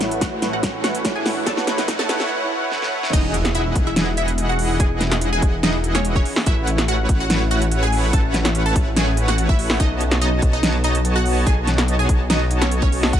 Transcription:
Already playing: A1 A3 E4 F#4 B4 C#5 E5 F#5, riser
0.01 snare, closed hi-hat
0.11 closed hi-hat
0.21 F#4 F#5, kick, snare, closed hi-hat
0.42 A1 A3 E4 B4 C#5 F#5, snare, closed hi-hat
0.53 F#4 F#5
0.63 kick, snare, closed hi-hat
0.84 F#4 F#5, snare, closed hi-hat
0.95 closed hi-hat
1.04 A3 E4 F#4 C#5, kick, snare, closed hi-hat
1.16 G#4 G#5
1.26 snare, open hi-hat
1.44 A1 A3 E4 F#4 A4 B4 C#5 F#5 A5, kick, snare, closed hi-hat
1.57 snare
1.67 snare, closed hi-hat
1.78 snare, closed hi-hat
1.88 kick, snare, closed hi-hat
1.99 A4 A5, snare
2.09 A1 A3 E4 B4 C#5 F#5, snare, closed hi-hat
2.20 snare
2.72 snare
2.82 snare
3.03 snare
3.13 E1 E3 D#4 E4 G#4 D#5, kick, closed hi-hat, crash, impact
3.34 E4, closed hi-hat
3.45 snare, closed hi-hat
3.55 D#4 E4 E5, closed hi-hat
3.76 E1 E3 E4 G#4 D#5 F#5, kick, closed hi-hat
3.87 E4 E5
3.96 E4, snare, closed hi-hat
4.17 D#4 E4 E5, closed hi-hat
4.28 closed hi-hat
4.38 G#4, closed hi-hat
4.49 F#4 F#5
4.59 E4, open hi-hat
4.80 E1 E3 E4 G#4 D#5 G#5, kick, closed hi-hat
5.01 E4, snare, closed hi-hat
5.11 snare, closed hi-hat
5.21 D#4, closed hi-hat
5.33 G#4 G#5
5.42 E1 E3 E4 G#4 D#5 F#5, kick, closed hi-hat
5.63 D#4 E4 D#5, snare, closed hi-hat
5.84 D#4, closed hi-hat
5.95 C#4 C#5, snare, closed hi-hat
6.05 G#4, closed hi-hat
6.16 C#4 C#5, kick
6.25 E4, open hi-hat
6.36 snare
6.46 A1 A3 E4 F#4 B4 C#5 E5 F#5, kick, closed hi-hat
6.67 E4, closed hi-hat
6.78 snare, closed hi-hat
6.88 C#4 F#4 F#5, closed hi-hat
7.09 A1 A3 F#4 F#5, kick, closed hi-hat
7.20 F#4 F#5
7.30 E4, snare, closed hi-hat
7.51 C#4 F#4 F#5, closed hi-hat
7.62 closed hi-hat
7.72 F#4, closed hi-hat
7.83 G#4 G#5
7.92 E4, open hi-hat
8.13 A1 A3 E4 F#4 A4 B4 C#5 F#5 A5, kick, closed hi-hat
8.34 E4, snare, closed hi-hat
8.45 snare, closed hi-hat
8.55 C#4, closed hi-hat
8.66 A4 A5
8.76 A1 A3 E4 F#4 B4 C#5 F#5, kick, closed hi-hat
8.97 E4 G#4 G#5, snare, closed hi-hat
9.17 C#4, closed hi-hat
9.28 F#4 F#5, snare, closed hi-hat
9.38 A4, closed hi-hat
9.49 E4 E5, kick
9.59 E5, open hi-hat
9.70 snare
9.80 B1 B3 D#4 F#4 A4 C#5 D#5 A5, kick, closed hi-hat
10.01 F#4, closed hi-hat
10.11 snare, closed hi-hat
10.21 D#4 D#5, closed hi-hat
10.42 B1 B3 F#4 A4 C#5 D#5 A5, kick, closed hi-hat
10.53 D#4 D#5
10.63 F#4, snare, closed hi-hat
10.84 D#4 D#5, closed hi-hat
10.95 closed hi-hat
11.05 A4, closed hi-hat
11.16 F#4 F#5
11.26 F#4, open hi-hat
11.46 B1 B3 F#4 G#4 A4 D#5 G#5 A5, kick, closed hi-hat
11.67 F#4, snare, closed hi-hat
11.78 snare, closed hi-hat
11.88 D#4, closed hi-hat
11.99 G#4 G#5
12.09 B1 B3 F#4 A4 C#5 D#5 A5, kick, closed hi-hat
12.30 D#4 F#4 D#5, snare, closed hi-hat
12.51 D#4, closed hi-hat
12.61 C#4 C#5, snare, closed hi-hat
12.72 A4, closed hi-hat
12.82 C#4 C#5, kick
12.92 F#4, open hi-hat
13.03 snare
13.13 F#1 F#4 F#5 G#5, kick, closed hi-hat

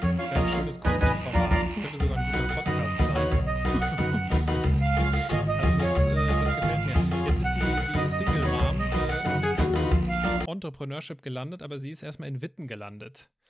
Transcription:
0.02 F2 C#5, bombo rim, high conga, high timbale, long guiro
0.18 C#4 F4 C#5 F5
0.35 A#1 C#4 F4 A#4 D#5, bombo low, bombo rim, high conga, high timbale, low timbale, short guiro
0.52 F5, bombo rim, high timbale, short guiro
0.85 G#1 B3 D#4 G#4 B4 D#5 G#5, bombo low, high conga, high timbale, long guiro
1.01 G#1 B3 D#4 G#4 B4 D#5 G#5, bombo low, high conga, high timbale, long guiro
1.33 A#1 D4 F4 A#4 D5 F5 A#5, bombo low, high conga, high timbale, long guiro
1.50 A#1 D4 F4 A#4 D5 F5 A#5, bombo low, high conga, high timbale, long guiro
2.00 B1, bombo low, bombo rim, high conga, high timbale, long guiro
2.17 F#5
2.33 D#4 F#4 B4, bombo rim, high conga, high timbale, short guiro
2.49 bombo rim, high timbale, short guiro
2.66 F#2 D#4 F#4 B4 D#5, bombo rim, high conga, low conga, high timbale, long guiro
2.81 D#5
2.99 D#2 D#4 F#4 B4, bombo low, bombo rim, high conga, low conga, high timbale, short guiro
3.14 D#4 F#4 B4 C#5, bombo rim, high timbale, short guiro
3.31 B1 C#5, bombo low, bombo rim, high conga, low conga, high timbale, long guiro
3.47 D#5
3.65 D#4 F#4 B4, bombo rim, high conga, high timbale, short guiro
3.81 F#5, bombo rim, high timbale, short guiro
3.98 F#2 D#4 F#4 B4, bombo rim, high conga, low conga, high timbale, long guiro
4.31 D#2 D#4 F#4 B4, bombo low, bombo rim, high conga, high timbale, short guiro
4.48 D#4 F#4 B4, bombo rim, high timbale, short guiro
4.64 C#2, bombo low, bombo rim, high conga, high timbale, long guiro
4.81 F5
4.97 F4 G#4 C#5, bombo rim, high conga, high timbale, short guiro
5.13 bombo rim, high timbale, short guiro
5.29 G#1 F4 G#4 C#5 D#5, bombo rim, high conga, low conga, high timbale, long guiro
5.48 D#5
5.62 F2 F4 G#4 C#5, bombo low, bombo rim, high conga, low conga, high timbale, short guiro
5.79 F4 G#4 C#5, bombo rim, high timbale, short guiro
5.95 C#2 C#5, bombo low, bombo rim, high conga, high timbale, long guiro
6.16 D#5
6.28 F4 G#4 C#5, bombo rim, high conga, high timbale, short guiro
6.45 F5, bombo rim, high timbale, short guiro
6.61 G#1 F4 G#4 C#5, bombo rim, high conga, low conga, high timbale, long guiro
6.94 F2 F4 G#4 D#5, bombo low, bombo rim, high conga, low conga, high timbale, short guiro
7.11 F4 G#4 C#5, bombo rim, high timbale, short guiro
7.28 B1, bombo low, bombo rim, high conga, low conga, high timbale, long guiro
7.45 F#5
7.61 D#4 F#4 B4, bombo rim, high conga, high timbale, short guiro
7.77 bombo rim, high timbale, short guiro
7.94 F#2 D#4 F#4 B4 D#5, bombo rim, high conga, low conga, high timbale, long guiro
8.12 D#5
8.27 D#2 D#4 F#4 B4, bombo low, bombo rim, high conga, low conga, high timbale, low timbale, short guiro
8.42 D#4 F#4 B4 C#5, bombo rim, high timbale, short guiro
8.59 B1 C#5, bombo low, bombo rim, high conga, low conga, high timbale, long guiro
8.79 D#5
8.92 D#4 F#4 B4, bombo rim, high conga, high timbale, short guiro
9.09 F#5, bombo rim, high timbale, short guiro
9.25 F#2 D#4 F#4 B4, bombo rim, high conga, low conga, high timbale, long guiro
9.43 G#4
9.58 D#2 D#4 F#4 B4, bombo low, bombo rim, high conga, high timbale, low timbale, short guiro
9.74 D#4 F4 F#4 B4, bombo rim, high timbale, short guiro
9.91 A#1, bombo low, bombo rim, high conga, low conga, high timbale, long guiro
10.09 F5
10.24 D4 F4 A#4, bombo rim, high conga, high timbale, short guiro
10.40 bombo rim, high timbale, short guiro

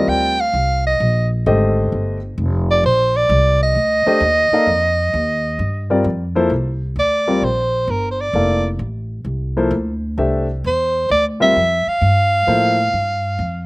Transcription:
Already playing: G3 C4 F4 A#4 D5 D#5
0.07 D2 G5
0.41 F5
0.53 C2
0.87 D#5
1.00 A#1
1.46 G#1 D3 A3 G4 C5 D#5
1.92 G1
2.38 F1
2.71 D5
2.84 A#1 C5
3.17 D5
3.29 C2
3.63 D#5
3.75 D2
4.06 A3 D4 G4 C5 D#5, muted upright bass stroke
4.20 D#2
4.51 A#3 D#4 A4 D5 F5, muted upright bass stroke
4.67 F2
5.14 D#2
5.59 G2
5.90 G3 C4 F4 A#4 D5
6.04 F2
6.35 F3 A#3 E4 A4 C5
6.50 C2
6.96 D2 D5
7.27 G3 C4 F4 A#4 D5
7.42 A#1 C5
7.87 G1 A#4
8.11 C5
8.21 D5
8.33 F1 A#3 E4 A4 D5 F5
8.79 A1
9.25 C2
9.57 F3 A#3 E4 A4 C5
9.71 D2
10.18 C2 A3 D4 G4 C5 E5
10.64 E2 C5
11.10 D2 D5
11.40 G3 C4 F4 A#4 E5
11.56 F2
11.87 F5, muted upright bass stroke
12.01 G2
12.47 A2 F3 A#3 E4 A4 C5
12.93 G2
13.39 F2

